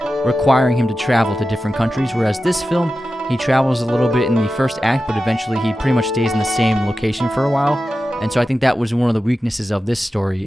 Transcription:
Already playing: hammered dulcimer E3
0.00 hammered dulcimer D3, pipa E4, dizi D5
0.06 pipa D4
0.28 hammered dulcimer A3
0.50 hammered dulcimer D4
0.74 hammered dulcimer E4
0.99 pipa F#4, hammered dulcimer A4, dizi F#5
1.23 pipa E4, dizi E5
1.73 pipa D4, dizi D5
1.93 hammered dulcimer F#3
1.98 pipa F#4, dizi F#5
2.36 dizi F#5
2.42 pipa E4, dizi E5
2.55 pipa E4
2.61 pipa E4
2.68 pipa E4
2.75 pipa E4
2.83 pipa E4
2.89 pipa E4
2.96 pipa E4
3.04 pipa E4
3.12 pipa E4
3.19 pipa E4
3.24 pipa E4
3.39 pipa D4, dizi D5
3.87 hammered dulcimer D3, pipa D4, dizi D5
4.10 pipa B3, dizi B4
4.34 pipa A3, dizi A4
4.82 pipa A4, dizi A5
5.06 pipa F#4, dizi F#5
5.54 pipa E4, dizi E5
5.77 hammered dulcimer A2, pipa A4, dizi A5
6.24 pipa F#4, dizi F#5
6.34 pipa F#4
6.40 pipa F#4
6.47 pipa F#4
6.56 pipa F#4
6.63 pipa F#4
6.71 pipa F#4
6.76 pipa F#4
7.18 pipa E4, dizi E5
7.64 hammered dulcimer E3, pipa E4, dizi E5
7.87 pipa D4, dizi D5
8.11 pipa B3, dizi B4

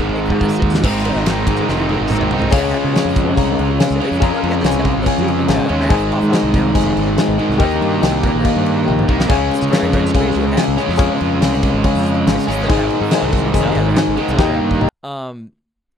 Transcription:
Already playing: distorted electric guitar G#2
0.00 fingered electric bass G#1, distorted electric guitar D#3 G#3
0.09 kick
0.30 fingered electric bass G#2, kick
0.41 kick
0.62 fingered electric bass D#2, kick
0.74 snare
0.83 fingered electric bass G#1, distorted electric guitar G#2 D#3 G#3 C4 D#4, kick, crash
1.05 distorted electric guitar G#3 C4 D#4, ride
1.15 fingered electric bass G#1
1.25 distorted electric guitar G#2 D#3 G#3 C4 D#4, snare, ride
1.47 fingered electric bass G#2, distorted electric guitar G#3 C4 D#4, kick, ride
1.67 fingered electric bass F1, distorted electric guitar D#3 G#3 C4 D#4, snare
1.89 distorted electric guitar G#2 D#3 G#3 C4 D#4, high tom
2.01 fingered electric bass G#1
2.09 distorted electric guitar D#3 G#3 C4 D#4, mid tom
2.21 mid tom
2.31 fingered electric bass C2, distorted electric guitar G#3 C4 D#4, floor tom
2.42 floor tom
2.51 fingered electric bass C#2, distorted electric guitar C#3 G#3 C#4, reed electric piano G#4 C#5 F5 G#5, kick, crash
2.74 crash
2.84 fingered electric bass C#3
2.94 reed electric piano G#4 C#5 F5 G#5, snare, crash
3.05 fingered electric bass F2
3.16 kick, crash
3.36 fingered electric bass C2, reed electric piano G#4 C#5 F5 A#5, kick, crash
3.59 fingered electric bass C#2, crash
3.79 reed electric piano G#4 C#5 F5 G#5, snare, crash
3.90 fingered electric bass C#2
4.00 distorted electric guitar C#3 G#3 C#4, crash
4.11 fingered electric bass F2
4.20 distorted electric guitar C#3 G#3 C#4, reed electric piano G#4 C#5 F5 A#5, kick, crash
4.43 fingered electric bass F2, crash
4.64 fingered electric bass C2, reed electric piano G#4 C#5 F5 G#5, snare, crash
4.85 kick, crash
4.97 fingered electric bass G#1
5.06 reed electric piano G#4 C#5 F5 G#5, kick, crash
5.18 fingered electric bass F2
5.28 crash
5.47 fingered electric bass G#1, reed electric piano G#4 C#5 F5 G#5, snare, crash
5.68 fingered electric bass D#2, distorted electric guitar C#3 G#3 C#4, crash
5.81 snare
5.89 fingered electric bass G#1, distorted electric guitar G#2 D#3 G#3, reed electric piano G#4 C5 D#5 G#5, kick, crash
6.12 crash
6.23 fingered electric bass G#2
6.31 reed electric piano G#4 C5 D#5 G#5, snare, crash
6.43 fingered electric bass C2
6.54 kick, crash
6.73 fingered electric bass F1, reed electric piano G#4 C5 D#5 G#5, kick, crash
6.96 fingered electric bass G#1, crash
7.17 reed electric piano G#4 C5 D#5 G#5, snare, crash
7.28 fingered electric bass G#1
7.38 distorted electric guitar G#2 D#3 G#3, crash
7.49 fingered electric bass C2, snare
7.58 fingered electric bass D#2, distorted electric guitar D#3 A#3 D#4, reed electric piano G4 A#4 D#5 G5, kick, crash
7.81 fingered electric bass G2, crash
8.01 fingered electric bass C2, reed electric piano G4 A#4 D#5 G5, snare, crash
8.23 kick, crash
8.34 fingered electric bass A#1
8.44 reed electric piano G4 A#4 D#5 F5, kick, crash
8.56 fingered electric bass G2
8.66 crash
8.86 fingered electric bass A#1, reed electric piano G4 A#4 D#5 G5, high tom
8.99 mid tom
9.07 fingered electric bass C2, distorted electric guitar D#3 A#3 D#4, kick
9.20 snare
9.29 fingered electric bass C#2, distorted electric guitar C#3 G#3 C#4, reed electric piano G#4 C#5 F5 G#5, kick, crash
9.51 crash
9.62 fingered electric bass C#3
9.71 reed electric piano G#4 C#5 F5 G#5, snare, crash
9.82 fingered electric bass F2
9.93 kick, crash
10.14 fingered electric bass C2, reed electric piano G#4 C#5 F5 G#5, kick, crash
10.35 fingered electric bass C#2, crash
10.56 reed electric piano G#4 C#5 F5 G#5, snare, crash
10.68 fingered electric bass C#2
10.77 distorted electric guitar C#3 G#3 C#4, crash
10.88 fingered electric bass F2, snare
10.97 distorted electric guitar C#3 G#3 C#4, reed electric piano G#4 C#5 F5 G#5, kick, crash
11.21 fingered electric bass F2, crash
11.41 fingered electric bass C2, reed electric piano G#4 C#5 F5 G#5, snare, crash
11.63 kick, crash
11.74 fingered electric bass G#1
11.84 reed electric piano G#4 C#5 F5 G#5, kick, crash
11.95 fingered electric bass F2
12.06 crash
12.27 fingered electric bass G#1, reed electric piano G#4 C#5 F5 G#5, snare, crash
12.47 fingered electric bass G#1, distorted electric guitar C#3 G#3 C#4, crash
12.60 snare
12.69 fingered electric bass G#1, distorted electric guitar G#2 D#3 G#3, reed electric piano G#4 C5 D#5 G#5, kick, crash
12.90 crash
13.01 fingered electric bass G#2
13.11 reed electric piano G#4 C5 D#5 G#5, snare, crash
13.22 fingered electric bass C2
13.32 kick, crash
13.54 fingered electric bass F1, reed electric piano G#4 C5 D#5 G#5, kick, crash
13.75 fingered electric bass G#1, crash
13.96 reed electric piano G#4 C5 D#5 G#5, snare, crash
14.08 fingered electric bass G#1
14.17 distorted electric guitar G#2 D#3 G#3, crash
14.28 fingered electric bass C2
14.38 fingered electric bass D#2, distorted electric guitar D#3 A#3 D#4, reed electric piano G4 A#4 D#5 G5, kick, snare
14.49 high tom
14.61 fingered electric bass G2
14.71 kick
14.81 fingered electric bass C2, reed electric piano G4 A#4 D#5 G5, mid tom

